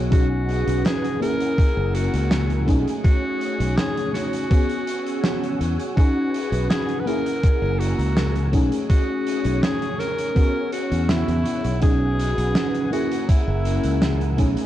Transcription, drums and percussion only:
0.12 kick, closed hi-hat
0.49 closed hi-hat
0.67 closed hi-hat
0.85 snare, closed hi-hat
1.04 closed hi-hat
1.22 closed hi-hat
1.40 closed hi-hat
1.58 kick, closed hi-hat
1.95 closed hi-hat
2.13 closed hi-hat
2.31 snare, closed hi-hat
2.50 closed hi-hat
2.68 kick, closed hi-hat
2.88 closed hi-hat
3.04 kick, closed hi-hat
3.41 closed hi-hat
3.60 closed hi-hat
3.77 snare, closed hi-hat
3.97 closed hi-hat
4.14 snare, closed hi-hat
4.33 closed hi-hat
4.51 kick, closed hi-hat
4.69 closed hi-hat
4.87 closed hi-hat
5.06 closed hi-hat
5.24 snare, closed hi-hat
5.43 closed hi-hat
5.61 closed hi-hat
5.79 closed hi-hat
5.97 kick, closed hi-hat
6.34 closed hi-hat
6.53 closed hi-hat
6.70 snare, closed hi-hat
6.89 closed hi-hat
7.07 closed hi-hat
7.26 closed hi-hat
7.43 kick, closed hi-hat
7.81 closed hi-hat
7.99 closed hi-hat
8.17 snare, closed hi-hat
8.36 closed hi-hat
8.53 kick, closed hi-hat
8.72 closed hi-hat
8.90 kick, closed hi-hat
9.27 closed hi-hat
9.44 closed hi-hat
9.63 snare, closed hi-hat
9.82 closed hi-hat
9.99 snare, closed hi-hat
10.18 closed hi-hat
10.36 kick, closed hi-hat
10.72 closed hi-hat
10.92 closed hi-hat
11.09 snare, closed hi-hat
11.28 closed hi-hat
11.46 closed hi-hat
11.64 closed hi-hat
11.82 kick, closed hi-hat
12.20 closed hi-hat
12.38 closed hi-hat
12.55 snare, closed hi-hat
12.74 closed hi-hat
12.93 closed hi-hat
13.11 closed hi-hat
13.29 kick, closed hi-hat
13.65 closed hi-hat
13.84 closed hi-hat
14.02 snare, closed hi-hat
14.21 closed hi-hat
14.38 kick, closed hi-hat
14.57 closed hi-hat

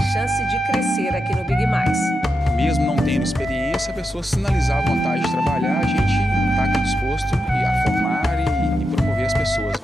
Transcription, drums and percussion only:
0.21 cajon slap
0.35 cajon slap
0.74 cajon slap
1.10 cajon slap
1.33 cajon bass, cajon slap
1.48 cajon slap
1.86 cajon bass
2.09 cajon slap
2.24 cajon slap
2.46 cajon bass
2.60 cajon slap
2.98 cajon bass
3.22 cajon slap
3.35 cajon bass, cajon slap
3.74 cajon slap
4.10 cajon slap
4.33 cajon bass, cajon slap
4.48 cajon bass
4.87 cajon bass
5.09 cajon slap
5.24 cajon slap
5.47 cajon bass
5.60 cajon slap
5.83 cajon bass
5.98 cajon bass
6.22 cajon slap
6.36 cajon slap
6.75 cajon slap
7.11 cajon slap
7.33 cajon bass, cajon slap
7.48 cajon slap
7.86 cajon bass
8.09 cajon slap
8.24 cajon slap
8.47 cajon bass
8.61 cajon slap
8.98 cajon bass
9.22 cajon slap
9.35 cajon bass, cajon slap
9.60 cajon slap
9.74 cajon slap

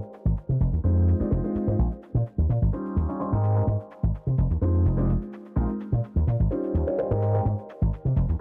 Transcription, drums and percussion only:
0.02 cabasa
0.14 cabasa
0.26 cabasa
0.37 cabasa
0.50 cabasa
0.61 cabasa
0.73 cabasa
0.85 cabasa
0.97 cabasa
1.08 cabasa
1.21 cabasa
1.32 cabasa
1.44 cabasa
1.56 cabasa
1.68 cabasa
1.79 cabasa
1.92 cabasa
2.03 cabasa
2.15 cabasa
2.27 cabasa
2.39 cabasa
2.50 cabasa
2.63 cabasa
2.73 cabasa
2.86 cabasa
2.97 cabasa
3.09 cabasa
3.20 cabasa
3.33 cabasa
3.44 cabasa
3.56 cabasa
3.68 cabasa
3.80 cabasa
3.91 cabasa
4.04 cabasa
4.15 cabasa
4.27 cabasa
4.38 cabasa
4.51 cabasa
4.62 cabasa
4.75 cabasa
4.86 cabasa
4.98 cabasa
5.09 cabasa
5.22 cabasa
5.33 cabasa
5.46 cabasa
5.57 cabasa
5.69 cabasa
5.80 cabasa
5.93 cabasa
6.04 cabasa
6.17 cabasa
6.28 cabasa
6.40 cabasa
6.51 cabasa
6.64 cabasa
6.75 cabasa
6.87 cabasa
6.99 cabasa
7.11 cabasa
7.22 cabasa
7.35 cabasa
7.46 cabasa
7.58 cabasa
7.70 cabasa
7.82 cabasa
7.93 cabasa
8.06 cabasa
8.17 cabasa
8.29 cabasa

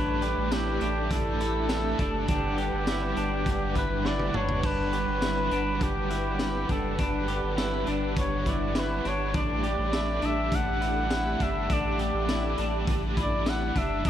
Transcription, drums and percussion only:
0.22 closed hi-hat
0.52 snare, closed hi-hat, tambourine
0.81 closed hi-hat
1.10 kick, closed hi-hat
1.41 closed hi-hat
1.69 snare, closed hi-hat, tambourine
1.99 kick, closed hi-hat
2.28 kick, closed hi-hat
2.58 closed hi-hat
2.87 snare, closed hi-hat, tambourine
3.17 closed hi-hat
3.46 kick, closed hi-hat
3.75 kick, closed hi-hat
4.05 snare
4.19 high tom
4.34 mid tom
4.49 floor tom
4.63 kick, crash
4.93 closed hi-hat
5.22 snare, closed hi-hat, tambourine
5.51 closed hi-hat
5.81 kick, closed hi-hat
6.11 closed hi-hat
6.39 snare, closed hi-hat, tambourine
6.69 kick, closed hi-hat
6.99 kick, closed hi-hat
7.28 closed hi-hat
7.58 snare, closed hi-hat, tambourine
7.87 closed hi-hat
8.17 kick, closed hi-hat
8.46 kick, closed hi-hat
8.75 snare, closed hi-hat, tambourine
9.05 closed hi-hat
9.34 kick, closed hi-hat
9.64 closed hi-hat
9.93 snare, closed hi-hat, tambourine
10.22 closed hi-hat
10.52 kick, closed hi-hat
10.82 closed hi-hat
11.11 snare, closed hi-hat, tambourine
11.40 kick, closed hi-hat
11.70 kick, closed hi-hat
11.99 closed hi-hat
12.29 snare, closed hi-hat, tambourine
12.58 closed hi-hat
12.87 kick, closed hi-hat
13.17 kick, closed hi-hat
13.46 snare, closed hi-hat, tambourine
13.76 kick, closed hi-hat
14.05 kick, closed hi-hat

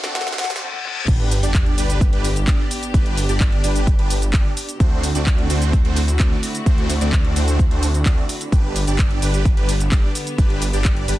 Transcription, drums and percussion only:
0.04 snare, closed hi-hat
0.15 snare, closed hi-hat
0.21 snare
0.27 snare, closed hi-hat
0.33 snare
0.38 snare, open hi-hat
0.44 snare
0.50 snare, closed hi-hat
0.56 snare
0.73 high tom
0.85 mid tom
0.96 mid tom
1.08 kick, closed hi-hat, crash, cabasa
1.31 open hi-hat, cabasa
1.43 closed hi-hat, cabasa
1.54 kick, clap, closed hi-hat, cabasa
1.66 closed hi-hat
1.78 open hi-hat, cabasa
1.90 closed hi-hat, cabasa
2.01 kick, closed hi-hat, cabasa
2.13 closed hi-hat
2.24 open hi-hat, cabasa
2.36 closed hi-hat, cabasa
2.48 kick, clap, closed hi-hat, cabasa
2.71 open hi-hat, cabasa
2.83 closed hi-hat, cabasa
2.94 kick, closed hi-hat, cabasa
3.06 closed hi-hat
3.17 open hi-hat, cabasa
3.29 closed hi-hat, cabasa
3.40 kick, clap, closed hi-hat, cabasa
3.52 closed hi-hat
3.64 open hi-hat, cabasa
3.76 closed hi-hat, cabasa
3.87 kick, closed hi-hat, cabasa
3.99 closed hi-hat
4.10 open hi-hat, cabasa
4.22 closed hi-hat, cabasa
4.33 kick, clap, closed hi-hat, cabasa
4.57 open hi-hat, cabasa
4.69 closed hi-hat, cabasa
4.80 kick, closed hi-hat, cabasa
5.03 open hi-hat, cabasa
5.15 closed hi-hat, cabasa
5.27 kick, clap, closed hi-hat, cabasa
5.38 closed hi-hat
5.50 open hi-hat, cabasa
5.62 closed hi-hat, cabasa
5.73 kick, closed hi-hat, cabasa
5.85 closed hi-hat
5.96 open hi-hat, cabasa
6.08 closed hi-hat, cabasa
6.19 kick, clap, closed hi-hat, cabasa
6.43 open hi-hat, cabasa
6.55 closed hi-hat, cabasa
6.66 kick, closed hi-hat, cabasa
6.78 closed hi-hat
6.90 open hi-hat, cabasa
7.01 closed hi-hat, cabasa
7.13 kick, clap, closed hi-hat, cabasa
7.25 closed hi-hat
7.36 open hi-hat, cabasa
7.48 closed hi-hat, cabasa
7.59 kick, closed hi-hat, cabasa
7.71 closed hi-hat
7.83 open hi-hat, cabasa
7.94 closed hi-hat, cabasa
8.06 kick, clap, closed hi-hat, cabasa
8.29 open hi-hat, cabasa
8.41 closed hi-hat, cabasa
8.52 kick, closed hi-hat, cabasa
8.76 open hi-hat, cabasa
8.87 closed hi-hat, cabasa
8.99 kick, clap, closed hi-hat, cabasa
9.11 closed hi-hat
9.22 open hi-hat, cabasa
9.34 closed hi-hat, cabasa
9.45 kick, closed hi-hat, cabasa
9.57 closed hi-hat
9.69 open hi-hat, cabasa
9.80 closed hi-hat, cabasa
9.92 kick, clap, closed hi-hat, cabasa
10.15 open hi-hat, cabasa
10.27 closed hi-hat, cabasa
10.38 kick, closed hi-hat, cabasa
10.50 closed hi-hat
10.62 open hi-hat, cabasa
10.73 closed hi-hat, cabasa
10.85 kick, clap, closed hi-hat, cabasa
10.97 closed hi-hat
11.08 open hi-hat, cabasa

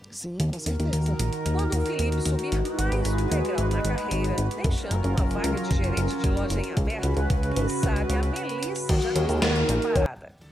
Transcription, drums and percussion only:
0.40 closed hi-hat
0.53 closed hi-hat
0.66 closed hi-hat
0.80 closed hi-hat
0.93 closed hi-hat
1.06 closed hi-hat
1.19 closed hi-hat
1.33 closed hi-hat
1.46 closed hi-hat
1.59 closed hi-hat
1.72 closed hi-hat
1.86 closed hi-hat
1.99 closed hi-hat
2.12 closed hi-hat
2.25 closed hi-hat
2.39 closed hi-hat
2.52 closed hi-hat
2.65 closed hi-hat
2.79 closed hi-hat
2.92 closed hi-hat
3.05 closed hi-hat
3.18 closed hi-hat
3.32 closed hi-hat
3.45 closed hi-hat
3.58 closed hi-hat
3.71 closed hi-hat
3.85 closed hi-hat
3.98 closed hi-hat
4.11 closed hi-hat
4.24 closed hi-hat
4.38 closed hi-hat
4.51 closed hi-hat
4.64 kick, closed hi-hat
4.78 closed hi-hat
4.91 closed hi-hat
5.04 closed hi-hat
5.18 kick, closed hi-hat
5.31 closed hi-hat
5.44 closed hi-hat
5.57 closed hi-hat
5.71 kick, closed hi-hat
5.84 closed hi-hat
5.97 closed hi-hat
6.11 closed hi-hat
6.24 kick, closed hi-hat
6.37 closed hi-hat
6.50 closed hi-hat
6.64 closed hi-hat
6.77 kick, closed hi-hat
6.90 closed hi-hat
7.03 closed hi-hat
7.17 closed hi-hat
7.30 kick, closed hi-hat
7.43 closed hi-hat
7.56 closed hi-hat
7.70 closed hi-hat
7.83 kick, closed hi-hat
7.96 closed hi-hat
8.10 closed hi-hat
8.23 closed hi-hat
8.36 closed hi-hat
8.49 closed hi-hat
8.63 closed hi-hat
8.76 closed hi-hat
8.89 kick, closed hi-hat, crash
9.02 closed hi-hat
9.16 closed hi-hat
9.29 closed hi-hat
9.42 snare, closed hi-hat
9.56 closed hi-hat
9.69 closed hi-hat
9.82 closed hi-hat
9.96 kick, closed hi-hat

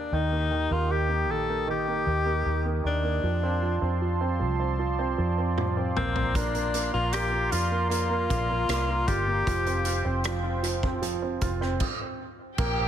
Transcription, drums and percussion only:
5.58 high tom
5.97 mid tom
6.16 floor tom
6.35 kick, closed hi-hat
6.55 closed hi-hat
6.74 closed hi-hat
7.13 cross-stick, closed hi-hat
7.52 closed hi-hat
7.91 closed hi-hat
8.30 kick, closed hi-hat
8.69 cross-stick, closed hi-hat
9.08 kick, closed hi-hat
9.47 kick, closed hi-hat
9.67 closed hi-hat
9.85 closed hi-hat
10.24 cross-stick, closed hi-hat
10.64 closed hi-hat
10.83 kick
11.03 closed hi-hat
11.41 kick, closed hi-hat
11.62 cross-stick
11.80 kick, crash
12.58 kick, crash

